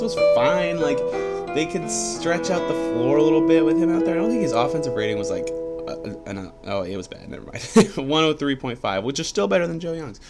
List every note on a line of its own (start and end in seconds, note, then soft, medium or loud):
0.00 0.79 E2 medium
0.00 1.12 E3 medium
0.00 1.12 G#3 soft
0.00 0.80 B3 soft
0.00 0.14 D5 soft
0.17 1.13 D5 medium
0.80 1.12 E2 medium
0.80 1.12 B4 medium
1.12 2.11 F2 medium
1.12 1.46 G4 medium
1.47 2.16 F4 medium
1.82 2.11 A3 soft
2.15 6.05 E2 medium
2.25 6.15 E3 medium
2.35 3.93 G#3 soft
2.45 3.99 C#4 medium
2.57 3.96 E4 loud
3.94 7.84 G#4 medium
4.00 7.90 B4 medium
4.06 7.96 E5 medium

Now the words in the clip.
was fine. Like they could stretch out the floor a little bit with him out there. I don't think his offensive rating was like, uh, uh, oh, it was bad. Never mind, 103.5, which is still better than Joe Young's